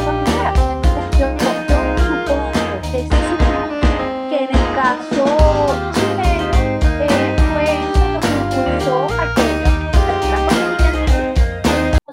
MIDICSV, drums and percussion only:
0, 0, Header, 1, 2, 480
1, 0, Start_track
1, 0, Tempo, 569260
1, 702, Time_signature, 4, 2, 24, 8
1, 10102, End_track
2, 0, Start_track
2, 0, Title_t, "Drums"
2, 224, Note_on_c, 9, 39, 85
2, 224, Note_on_c, 9, 54, 77
2, 229, Note_on_c, 9, 42, 75
2, 231, Note_on_c, 9, 38, 104
2, 308, Note_off_c, 9, 39, 0
2, 308, Note_off_c, 9, 54, 0
2, 313, Note_off_c, 9, 42, 0
2, 316, Note_off_c, 9, 38, 0
2, 466, Note_on_c, 9, 36, 88
2, 472, Note_on_c, 9, 42, 68
2, 472, Note_on_c, 9, 54, 49
2, 550, Note_off_c, 9, 36, 0
2, 556, Note_off_c, 9, 42, 0
2, 557, Note_off_c, 9, 54, 0
2, 702, Note_on_c, 9, 54, 53
2, 706, Note_on_c, 9, 36, 100
2, 710, Note_on_c, 9, 42, 84
2, 786, Note_off_c, 9, 54, 0
2, 790, Note_off_c, 9, 36, 0
2, 794, Note_off_c, 9, 42, 0
2, 839, Note_on_c, 9, 38, 37
2, 923, Note_off_c, 9, 38, 0
2, 943, Note_on_c, 9, 54, 53
2, 952, Note_on_c, 9, 36, 95
2, 952, Note_on_c, 9, 42, 68
2, 1027, Note_off_c, 9, 54, 0
2, 1036, Note_off_c, 9, 36, 0
2, 1036, Note_off_c, 9, 42, 0
2, 1178, Note_on_c, 9, 39, 96
2, 1178, Note_on_c, 9, 54, 92
2, 1189, Note_on_c, 9, 42, 75
2, 1197, Note_on_c, 9, 38, 103
2, 1263, Note_off_c, 9, 39, 0
2, 1263, Note_off_c, 9, 54, 0
2, 1273, Note_off_c, 9, 42, 0
2, 1282, Note_off_c, 9, 38, 0
2, 1315, Note_on_c, 9, 42, 40
2, 1400, Note_off_c, 9, 42, 0
2, 1417, Note_on_c, 9, 54, 59
2, 1425, Note_on_c, 9, 42, 68
2, 1427, Note_on_c, 9, 36, 70
2, 1501, Note_off_c, 9, 54, 0
2, 1509, Note_off_c, 9, 42, 0
2, 1511, Note_off_c, 9, 36, 0
2, 1663, Note_on_c, 9, 54, 36
2, 1664, Note_on_c, 9, 36, 80
2, 1671, Note_on_c, 9, 42, 80
2, 1747, Note_off_c, 9, 54, 0
2, 1749, Note_off_c, 9, 36, 0
2, 1755, Note_off_c, 9, 42, 0
2, 1909, Note_on_c, 9, 42, 73
2, 1993, Note_off_c, 9, 42, 0
2, 2144, Note_on_c, 9, 39, 74
2, 2144, Note_on_c, 9, 54, 75
2, 2149, Note_on_c, 9, 42, 73
2, 2152, Note_on_c, 9, 38, 95
2, 2228, Note_off_c, 9, 39, 0
2, 2228, Note_off_c, 9, 54, 0
2, 2234, Note_off_c, 9, 42, 0
2, 2236, Note_off_c, 9, 38, 0
2, 2389, Note_on_c, 9, 54, 47
2, 2390, Note_on_c, 9, 42, 71
2, 2473, Note_off_c, 9, 54, 0
2, 2475, Note_off_c, 9, 42, 0
2, 2512, Note_on_c, 9, 42, 48
2, 2597, Note_off_c, 9, 42, 0
2, 2627, Note_on_c, 9, 36, 101
2, 2627, Note_on_c, 9, 49, 78
2, 2631, Note_on_c, 9, 38, 93
2, 2711, Note_off_c, 9, 49, 0
2, 2712, Note_off_c, 9, 36, 0
2, 2715, Note_off_c, 9, 38, 0
2, 2867, Note_on_c, 9, 36, 101
2, 2874, Note_on_c, 9, 38, 99
2, 2952, Note_off_c, 9, 36, 0
2, 2959, Note_off_c, 9, 38, 0
2, 3229, Note_on_c, 9, 36, 101
2, 3235, Note_on_c, 9, 38, 99
2, 3313, Note_off_c, 9, 36, 0
2, 3320, Note_off_c, 9, 38, 0
2, 3829, Note_on_c, 9, 36, 98
2, 3829, Note_on_c, 9, 49, 74
2, 3833, Note_on_c, 9, 38, 101
2, 3913, Note_off_c, 9, 36, 0
2, 3913, Note_off_c, 9, 49, 0
2, 3917, Note_off_c, 9, 38, 0
2, 4075, Note_on_c, 9, 38, 73
2, 4160, Note_off_c, 9, 38, 0
2, 4312, Note_on_c, 9, 38, 94
2, 4397, Note_off_c, 9, 38, 0
2, 4429, Note_on_c, 9, 38, 88
2, 4514, Note_off_c, 9, 38, 0
2, 4543, Note_on_c, 9, 49, 81
2, 4545, Note_on_c, 9, 54, 51
2, 4546, Note_on_c, 9, 36, 105
2, 4627, Note_off_c, 9, 49, 0
2, 4629, Note_off_c, 9, 54, 0
2, 4630, Note_off_c, 9, 36, 0
2, 4672, Note_on_c, 9, 38, 33
2, 4757, Note_off_c, 9, 38, 0
2, 4786, Note_on_c, 9, 42, 72
2, 4788, Note_on_c, 9, 54, 51
2, 4791, Note_on_c, 9, 38, 36
2, 4870, Note_off_c, 9, 42, 0
2, 4872, Note_off_c, 9, 54, 0
2, 4875, Note_off_c, 9, 38, 0
2, 5016, Note_on_c, 9, 39, 94
2, 5016, Note_on_c, 9, 54, 87
2, 5021, Note_on_c, 9, 42, 74
2, 5029, Note_on_c, 9, 38, 101
2, 5101, Note_off_c, 9, 39, 0
2, 5101, Note_off_c, 9, 54, 0
2, 5105, Note_off_c, 9, 42, 0
2, 5113, Note_off_c, 9, 38, 0
2, 5256, Note_on_c, 9, 54, 57
2, 5264, Note_on_c, 9, 42, 65
2, 5267, Note_on_c, 9, 36, 68
2, 5341, Note_off_c, 9, 54, 0
2, 5349, Note_off_c, 9, 42, 0
2, 5352, Note_off_c, 9, 36, 0
2, 5388, Note_on_c, 9, 42, 44
2, 5472, Note_off_c, 9, 42, 0
2, 5503, Note_on_c, 9, 54, 36
2, 5504, Note_on_c, 9, 36, 82
2, 5507, Note_on_c, 9, 42, 85
2, 5587, Note_off_c, 9, 54, 0
2, 5589, Note_off_c, 9, 36, 0
2, 5592, Note_off_c, 9, 42, 0
2, 5743, Note_on_c, 9, 42, 70
2, 5748, Note_on_c, 9, 54, 33
2, 5749, Note_on_c, 9, 36, 81
2, 5827, Note_off_c, 9, 42, 0
2, 5832, Note_off_c, 9, 54, 0
2, 5833, Note_off_c, 9, 36, 0
2, 5980, Note_on_c, 9, 39, 82
2, 5980, Note_on_c, 9, 54, 86
2, 5983, Note_on_c, 9, 42, 76
2, 5985, Note_on_c, 9, 38, 93
2, 6064, Note_off_c, 9, 39, 0
2, 6064, Note_off_c, 9, 54, 0
2, 6067, Note_off_c, 9, 42, 0
2, 6070, Note_off_c, 9, 38, 0
2, 6222, Note_on_c, 9, 36, 106
2, 6225, Note_on_c, 9, 42, 70
2, 6226, Note_on_c, 9, 54, 54
2, 6307, Note_off_c, 9, 36, 0
2, 6310, Note_off_c, 9, 42, 0
2, 6311, Note_off_c, 9, 54, 0
2, 6459, Note_on_c, 9, 42, 78
2, 6464, Note_on_c, 9, 54, 53
2, 6543, Note_off_c, 9, 42, 0
2, 6548, Note_off_c, 9, 54, 0
2, 6585, Note_on_c, 9, 38, 38
2, 6669, Note_off_c, 9, 38, 0
2, 6696, Note_on_c, 9, 42, 69
2, 6701, Note_on_c, 9, 54, 52
2, 6706, Note_on_c, 9, 36, 91
2, 6780, Note_off_c, 9, 42, 0
2, 6785, Note_off_c, 9, 54, 0
2, 6791, Note_off_c, 9, 36, 0
2, 6934, Note_on_c, 9, 39, 93
2, 6934, Note_on_c, 9, 42, 74
2, 6934, Note_on_c, 9, 54, 90
2, 6943, Note_on_c, 9, 38, 99
2, 7019, Note_off_c, 9, 39, 0
2, 7019, Note_off_c, 9, 42, 0
2, 7019, Note_off_c, 9, 54, 0
2, 7027, Note_off_c, 9, 38, 0
2, 7175, Note_on_c, 9, 42, 74
2, 7176, Note_on_c, 9, 54, 61
2, 7259, Note_off_c, 9, 42, 0
2, 7261, Note_off_c, 9, 54, 0
2, 7415, Note_on_c, 9, 54, 35
2, 7422, Note_on_c, 9, 42, 92
2, 7499, Note_off_c, 9, 54, 0
2, 7506, Note_off_c, 9, 42, 0
2, 7660, Note_on_c, 9, 42, 80
2, 7744, Note_off_c, 9, 42, 0
2, 7899, Note_on_c, 9, 42, 73
2, 7901, Note_on_c, 9, 39, 83
2, 7901, Note_on_c, 9, 54, 83
2, 7902, Note_on_c, 9, 38, 105
2, 7984, Note_off_c, 9, 42, 0
2, 7985, Note_off_c, 9, 39, 0
2, 7985, Note_off_c, 9, 54, 0
2, 7986, Note_off_c, 9, 38, 0
2, 8140, Note_on_c, 9, 42, 75
2, 8141, Note_on_c, 9, 36, 90
2, 8148, Note_on_c, 9, 54, 49
2, 8225, Note_off_c, 9, 36, 0
2, 8225, Note_off_c, 9, 42, 0
2, 8232, Note_off_c, 9, 54, 0
2, 8372, Note_on_c, 9, 42, 82
2, 8379, Note_on_c, 9, 36, 101
2, 8382, Note_on_c, 9, 54, 54
2, 8457, Note_off_c, 9, 42, 0
2, 8463, Note_off_c, 9, 36, 0
2, 8467, Note_off_c, 9, 54, 0
2, 8502, Note_on_c, 9, 38, 35
2, 8586, Note_off_c, 9, 38, 0
2, 8615, Note_on_c, 9, 42, 74
2, 8619, Note_on_c, 9, 54, 53
2, 8700, Note_off_c, 9, 42, 0
2, 8703, Note_off_c, 9, 54, 0
2, 8737, Note_on_c, 9, 42, 47
2, 8821, Note_off_c, 9, 42, 0
2, 8853, Note_on_c, 9, 39, 97
2, 8853, Note_on_c, 9, 54, 98
2, 8856, Note_on_c, 9, 42, 83
2, 8864, Note_on_c, 9, 38, 112
2, 8937, Note_off_c, 9, 39, 0
2, 8937, Note_off_c, 9, 54, 0
2, 8940, Note_off_c, 9, 42, 0
2, 8948, Note_off_c, 9, 38, 0
2, 9095, Note_on_c, 9, 54, 63
2, 9097, Note_on_c, 9, 42, 72
2, 9100, Note_on_c, 9, 36, 71
2, 9179, Note_off_c, 9, 54, 0
2, 9181, Note_off_c, 9, 42, 0
2, 9185, Note_off_c, 9, 36, 0
2, 9219, Note_on_c, 9, 42, 43
2, 9304, Note_off_c, 9, 42, 0
2, 9337, Note_on_c, 9, 36, 78
2, 9337, Note_on_c, 9, 42, 83
2, 9338, Note_on_c, 9, 54, 37
2, 9421, Note_off_c, 9, 36, 0
2, 9421, Note_off_c, 9, 42, 0
2, 9423, Note_off_c, 9, 54, 0
2, 9575, Note_on_c, 9, 42, 81
2, 9582, Note_on_c, 9, 54, 36
2, 9583, Note_on_c, 9, 36, 83
2, 9659, Note_off_c, 9, 42, 0
2, 9666, Note_off_c, 9, 54, 0
2, 9667, Note_off_c, 9, 36, 0
2, 9818, Note_on_c, 9, 42, 74
2, 9820, Note_on_c, 9, 38, 99
2, 9823, Note_on_c, 9, 39, 86
2, 9823, Note_on_c, 9, 54, 90
2, 9902, Note_off_c, 9, 42, 0
2, 9904, Note_off_c, 9, 38, 0
2, 9907, Note_off_c, 9, 39, 0
2, 9907, Note_off_c, 9, 54, 0
2, 10058, Note_on_c, 9, 42, 78
2, 10060, Note_on_c, 9, 36, 90
2, 10069, Note_on_c, 9, 54, 55
2, 10102, Note_off_c, 9, 36, 0
2, 10102, Note_off_c, 9, 42, 0
2, 10102, Note_off_c, 9, 54, 0
2, 10102, End_track
0, 0, End_of_file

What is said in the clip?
familiar. Entonces, yo, yo supongo, presumo que en el caso chileno eh, fue eso lo que impulsó a que ellos cerraran, porque finalmente, o